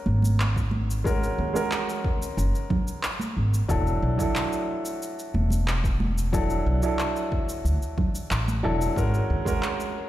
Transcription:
0.00 1.04 G#3 medium
0.00 1.05 C#4 medium
0.00 1.06 F#4 medium
0.00 1.06 A#4 medium
0.06 1.30 G#1 medium
0.06 high conga medium
0.22 high conga medium
0.22 shaker medium
0.40 clap loud
0.40 shaker medium
0.56 kick medium
0.56 shaker soft
0.71 high conga medium
0.91 shaker medium
1.04 1.51 G#3 medium
1.04 1.51 C#4 medium
1.04 1.51 F#4 medium
1.04 1.52 A#4 medium
1.04 kick loud
1.04 shaker medium
1.23 shaker soft
1.38 1.50 D#2 medium
1.54 3.65 G#3 medium
1.54 3.65 C#4 medium
1.54 3.65 F#4 medium
1.54 3.66 A#4 medium
1.54 shaker medium
1.71 clap loud
1.71 shaker medium
1.89 shaker soft
2.04 kick loud
2.22 shaker medium
2.37 2.49 F#1 medium
2.37 shaker medium
2.55 shaker soft
2.70 kick loud
2.70 low conga medium
2.88 shaker medium
3.03 clap loud
3.03 shaker medium
3.20 high conga medium
3.20 shaker soft
3.37 3.60 G#1 medium
3.54 shaker medium
3.68 3.92 E1 medium
3.68 4.15 F#3 medium
3.68 4.15 D4 medium
3.68 4.15 E4 medium
3.68 4.16 A4 medium
3.68 kick loud
3.68 shaker medium
3.87 shaker soft
4.02 4.14 B1 medium
4.18 6.28 F#3 medium
4.18 6.29 D4 medium
4.18 6.30 E4 medium
4.18 6.30 A4 medium
4.18 kick loud
4.18 shaker medium
4.36 clap loud
4.36 shaker medium
4.53 shaker soft
4.85 shaker medium
5.02 shaker medium
5.19 shaker soft
5.34 6.58 E1 medium
5.34 high conga medium
5.50 high conga medium
5.50 shaker medium
5.68 clap loud
5.68 shaker medium
5.84 kick loud
5.84 shaker soft
6.00 high conga medium
6.18 shaker medium
6.33 6.79 F#3 medium
6.33 6.79 D4 medium
6.33 6.79 E4 medium
6.33 6.79 A4 medium
6.33 kick loud
6.33 shaker medium
6.50 shaker soft
6.66 6.78 B1 medium
6.82 8.60 F#3 medium
6.82 8.61 D4 medium
6.82 8.61 E4 medium
6.82 8.62 A4 medium
6.82 shaker medium
6.99 clap medium
6.99 shaker medium
7.16 shaker soft
7.32 kick medium
7.49 shaker medium
7.65 7.77 D2 medium
7.65 shaker medium
7.82 shaker soft
7.98 kick loud
7.98 low conga medium
8.15 shaker medium
8.31 8.65 A1 medium
8.31 clap medium
8.31 shaker medium
8.48 high conga medium
8.48 shaker soft
8.63 8.87 E1 medium
8.63 8.93 F#3 medium
8.63 8.93 D4 medium
8.63 8.93 E4 medium
8.63 8.93 A4 medium
8.82 shaker medium
8.96 9.20 G#1 medium
8.96 9.42 G#3 medium
8.96 9.43 C#4 medium
8.96 9.43 F#4 medium
8.96 9.43 A#4 medium
8.96 kick loud
8.96 shaker medium
9.14 shaker soft
9.30 9.42 D#2 medium
9.45 10.08 G#3 medium
9.45 10.08 C#4 medium
9.45 10.08 F#4 medium
9.45 10.08 A#4 medium
9.45 kick loud
9.45 shaker medium
9.63 clap medium
9.63 shaker medium
9.80 shaker soft

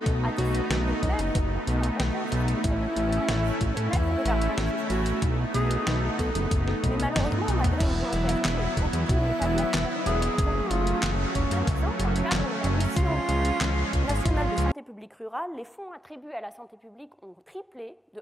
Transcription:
0.00 7.77 A3 medium
0.00 2.60 B3 medium
0.00 2.60 D#4 medium
0.00 0.15 A4 medium
0.06 0.29 B1 loud
0.06 kick loud
0.06 closed hi-hat medium
0.38 0.61 B1 medium
0.38 0.80 F#4 medium
0.38 closed hi-hat medium
0.55 closed hi-hat medium
0.70 0.93 B1 medium
0.70 snare loud
0.70 closed hi-hat medium
1.03 1.14 B1 loud
1.03 1.45 D#4 medium
1.03 kick medium
1.03 closed hi-hat medium
1.19 1.30 F#1 medium
1.19 closed hi-hat medium
1.35 1.58 F#1 medium
1.35 kick loud
1.35 closed hi-hat medium
1.67 1.90 B1 loud
1.67 closed hi-hat medium
1.83 closed hi-hat medium
2.00 2.11 B1 loud
2.00 snare loud
2.00 closed hi-hat medium
2.32 2.55 B1 medium
2.32 closed hi-hat medium
2.48 closed hi-hat medium
2.64 2.87 A1 loud
2.64 5.20 C#4 medium
2.64 5.20 E4 medium
2.64 3.80 E4 loud
2.64 kick loud
2.64 closed hi-hat medium
2.96 3.19 A1 medium
2.96 closed hi-hat medium
3.13 closed hi-hat medium
3.29 3.51 A1 medium
3.29 snare loud
3.29 closed hi-hat medium
3.61 3.72 A1 loud
3.61 kick medium
3.61 closed hi-hat medium
3.77 3.88 A2 medium
3.77 closed hi-hat medium
3.93 4.16 E2 medium
3.93 4.77 E4 loud
3.93 kick loud
3.93 closed hi-hat medium
4.25 4.48 A1 loud
4.25 closed hi-hat medium
4.42 closed hi-hat medium
4.58 4.69 A1 loud
4.58 snare loud
4.58 closed hi-hat medium
4.90 5.13 A1 medium
4.90 5.32 F#4 medium
4.90 closed hi-hat medium
5.06 closed hi-hat medium
5.22 5.45 B1 medium
5.22 7.78 B3 medium
5.22 7.78 D#4 medium
5.22 kick loud
5.22 closed hi-hat medium
5.54 5.77 B1 medium
5.54 5.96 G#4 medium
5.54 closed hi-hat medium
5.71 closed hi-hat medium
5.87 6.10 B1 medium
5.87 snare loud
5.87 closed hi-hat medium
6.19 6.30 B1 loud
6.19 6.61 A4 medium
6.19 kick medium
6.19 closed hi-hat medium
6.35 6.47 F#1 medium
6.35 closed hi-hat medium
6.51 6.74 F#1 medium
6.51 kick loud
6.51 closed hi-hat medium
6.68 snare soft
6.84 7.06 B1 loud
6.84 kick medium
6.84 closed hi-hat medium
6.84 high tom medium
7.00 closed hi-hat medium
7.00 high tom medium
7.16 7.27 F#1 medium
7.16 snare loud
7.16 closed hi-hat medium
7.16 mid tom medium
7.32 mid tom medium
7.48 7.71 B1 medium
7.48 closed hi-hat medium
7.64 closed hi-hat medium
7.64 mid tom medium
7.80 8.03 E1 loud
7.80 10.36 F#3 medium
7.80 10.36 B3 medium
7.80 8.96 E4 loud
7.80 10.36 E4 medium
7.80 kick loud
7.80 closed hi-hat loud
7.80 crash loud
8.13 8.35 E1 medium
8.13 closed hi-hat medium
8.29 closed hi-hat medium
8.45 8.68 E1 medium
8.45 snare loud
8.45 clap loud
8.45 closed hi-hat loud
8.77 8.88 E1 loud
8.77 kick medium
8.77 closed hi-hat medium
8.93 9.05 E2 medium
8.93 closed hi-hat medium
9.09 9.32 B1 medium
9.09 9.93 E4 loud
9.09 kick loud
9.09 closed hi-hat loud
9.41 9.64 E1 loud
9.41 closed hi-hat medium
9.58 closed hi-hat medium
9.74 9.85 E1 loud
9.74 snare loud
9.74 clap loud
9.74 closed hi-hat loud
10.06 10.29 E1 loud
10.06 10.72 G#4 medium
10.06 closed hi-hat medium
10.22 closed hi-hat medium
10.38 10.61 F#1 loud
10.38 12.94 F#3 medium
10.38 12.94 A3 medium
10.38 14.72 C#4 medium
10.38 kick loud
10.38 closed hi-hat loud
10.71 10.93 F#1 medium
10.71 11.12 F4 medium
10.71 closed hi-hat medium
10.87 closed hi-hat medium
11.03 11.26 F#1 medium
11.03 snare loud
11.03 clap loud
11.03 closed hi-hat loud
11.35 11.47 F#1 loud
11.35 11.77 C#4 medium
11.35 kick medium
11.35 closed hi-hat medium
11.51 11.63 F#2 medium
11.51 closed hi-hat medium
11.67 11.90 C#2 medium
11.67 kick loud
11.67 closed hi-hat loud
12.00 12.22 F#1 loud
12.00 closed hi-hat medium
12.16 closed hi-hat medium
12.32 12.43 F#1 loud
12.32 snare loud
12.32 clap loud
12.32 closed hi-hat loud
12.64 12.87 F#1 loud
12.64 closed hi-hat medium
12.80 closed hi-hat medium
12.96 13.19 C#2 medium
12.96 14.72 F3 medium
12.96 14.72 G#3 medium
12.96 14.13 F4 loud
12.96 kick loud
12.96 closed hi-hat loud
13.29 13.52 C#2 medium
13.29 closed hi-hat medium
13.45 closed hi-hat medium
13.61 13.84 C#2 medium
13.61 snare loud
13.61 clap medium
13.61 closed hi-hat loud
13.93 14.05 C#2 loud
13.93 kick medium
13.93 closed hi-hat medium
14.09 14.21 G#1 medium
14.09 closed hi-hat medium
14.25 14.48 G#1 medium
14.25 14.72 F4 loud
14.25 kick loud
14.25 closed hi-hat loud
14.58 14.72 C#2 loud
14.58 closed hi-hat medium

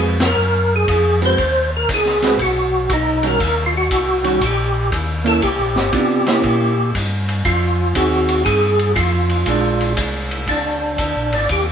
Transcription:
0.00 0.35 F2 medium
0.00 0.17 G#3 medium
0.00 0.17 C4 medium
0.00 0.17 F#4 medium
0.00 0.17 B4 medium
0.20 snare medium
0.20 ride medium
0.25 0.74 A#4 loud
0.36 0.85 F#2 medium
0.76 1.20 G#4 medium
0.88 1.36 F2 medium
0.88 kick soft
0.88 hi-hat pedal soft
0.88 ride medium
1.21 1.36 G#3 soft
1.21 1.36 C4 medium
1.21 1.36 F#4 medium
1.21 1.36 B4 medium
1.21 ride soft
1.26 1.70 C5 loud
1.38 1.87 D#2 medium
1.38 kick soft
1.38 ride medium
1.77 1.90 A#4 medium
1.88 2.37 C#2 medium
1.88 kick soft
1.88 hi-hat pedal medium
1.88 ride medium
1.94 2.38 G#4 medium
2.06 snare soft
2.22 2.37 G#3 medium
2.22 2.38 C4 medium
2.22 2.38 F#4 medium
2.22 2.38 B4 medium
2.22 snare soft
2.22 ride soft
2.39 2.88 B1 medium
2.39 2.92 F#4 medium
2.39 kick soft
2.39 ride medium
2.89 3.38 B1 medium
2.89 kick soft
2.89 hi-hat pedal soft
2.89 ride medium
2.93 3.26 D#4 medium
3.23 3.38 D#3 medium
3.23 3.38 G3 medium
3.23 3.38 C#4 medium
3.23 3.38 F#4 medium
3.23 ride soft
3.27 3.64 A#4 loud
3.40 3.89 D#2 medium
3.40 kick soft
3.40 ride medium
3.66 3.75 F4 medium
3.77 4.45 F#4 medium
3.91 4.40 C2 medium
3.91 kick soft
3.91 hi-hat pedal medium
3.91 ride medium
4.24 4.39 D#3 medium
4.24 4.39 G3 medium
4.24 4.39 C#4 medium
4.24 4.40 F#4 medium
4.24 ride soft
4.41 4.90 A#1 medium
4.41 kick soft
4.41 ride medium
4.46 4.90 G4 medium
4.92 5.41 D#2 medium
4.92 kick soft
4.92 hi-hat pedal medium
4.92 ride medium
5.24 5.40 A#3 medium
5.24 5.40 C#4 medium
5.24 5.41 E4 medium
5.24 5.44 A4 loud
5.24 ride soft
5.42 5.59 C2 medium
5.42 6.90 G4 medium
5.42 kick soft
5.42 ride medium
5.59 5.76 A#1 medium
5.75 5.91 G1 medium
5.75 snare medium
5.92 6.42 C3 medium
5.92 6.23 B3 medium
5.92 6.24 D4 medium
5.92 6.24 F4 medium
5.92 kick soft
5.92 hi-hat pedal soft
5.92 ride medium
6.27 6.71 A#3 medium
6.27 6.71 C#4 medium
6.27 6.71 E4 medium
6.27 snare medium
6.27 ride soft
6.43 6.92 A#2 medium
6.43 kick soft
6.43 ride medium
6.94 7.43 G2 medium
6.94 kick soft
6.94 hi-hat pedal soft
6.94 ride medium
7.28 ride soft
7.45 7.94 F2 medium
7.45 7.97 F4 medium
7.45 kick soft
7.45 ride medium
7.95 8.44 D#2 medium
7.95 8.73 C4 medium
7.95 8.73 D#4 medium
7.95 8.43 F#4 medium
7.95 8.73 G#4 medium
7.95 kick soft
7.95 hi-hat pedal medium
7.95 ride medium
8.29 ride soft
8.45 8.95 G2 medium
8.45 8.92 G#4 loud
8.45 kick soft
8.45 ride medium
8.79 ride soft
8.96 9.45 F2 medium
8.96 9.93 F4 medium
8.96 kick soft
8.96 hi-hat pedal medium
8.96 ride medium
9.29 ride soft
9.46 9.95 A#1 medium
9.46 10.88 G#3 medium
9.46 10.90 D4 medium
9.46 kick soft
9.46 ride medium
9.81 ride soft
9.97 10.46 C2 medium
9.97 kick soft
9.97 hi-hat pedal medium
9.97 ride medium
10.31 ride soft
10.47 10.97 C#2 medium
10.47 11.35 D4 medium
10.47 kick soft
10.47 ride medium
10.98 11.14 D2 medium
10.98 kick soft
10.98 hi-hat pedal soft
10.98 ride medium
11.15 11.32 A#1 medium
11.31 11.47 G#1 medium
11.31 11.50 D5 medium
11.31 ride soft
11.49 11.71 D#2 medium
11.49 11.66 G4 medium
11.49 kick soft
11.49 ride medium

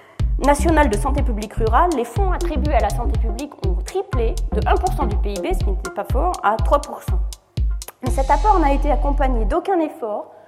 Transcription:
0.19 0.52 F1 medium
0.19 kick loud
0.44 closed hi-hat medium
0.59 0.89 C2 medium
0.69 kick loud
0.83 closed hi-hat soft
0.93 1.04 F1 medium
0.93 closed hi-hat medium
1.08 1.15 A#1 medium
1.18 kick loud
1.42 closed hi-hat medium
1.57 1.64 D#1 loud
1.67 kick loud
1.92 closed hi-hat medium
2.16 2.49 F1 medium
2.16 kick loud
2.41 2.44 F4 medium
2.41 closed hi-hat medium
2.55 2.85 C2 medium
2.65 kick loud
2.80 2.84 F3 medium
2.80 closed hi-hat soft
2.90 3.00 F1 medium
2.90 closed hi-hat medium
3.04 3.12 A#1 loud
3.15 kick loud
3.29 3.32 F4 medium
3.39 closed hi-hat medium
3.64 3.70 F3 medium
3.64 kick loud
3.88 closed hi-hat loud
4.13 4.45 F1 medium
4.13 4.17 F4 medium
4.13 kick loud
4.37 closed hi-hat medium
4.52 4.82 C2 medium
4.52 4.56 F3 medium
4.62 kick loud
4.76 closed hi-hat soft
4.87 4.97 F1 medium
4.87 closed hi-hat loud
5.01 5.08 A#1 loud
5.01 5.04 F4 medium
5.11 kick loud
5.36 5.42 F3 medium
5.36 closed hi-hat loud
5.50 5.58 D#1 loud
5.60 kick loud
5.85 5.89 F4 medium
5.85 closed hi-hat loud
6.10 kick loud
6.34 closed hi-hat loud
6.59 kick loud
6.73 closed hi-hat soft
6.83 closed hi-hat loud
7.08 kick loud
7.33 closed hi-hat medium
7.57 kick loud
7.82 closed hi-hat loud
8.06 9.50 F1 medium
8.06 8.29 F3 loud
8.06 kick loud
8.06 crash medium

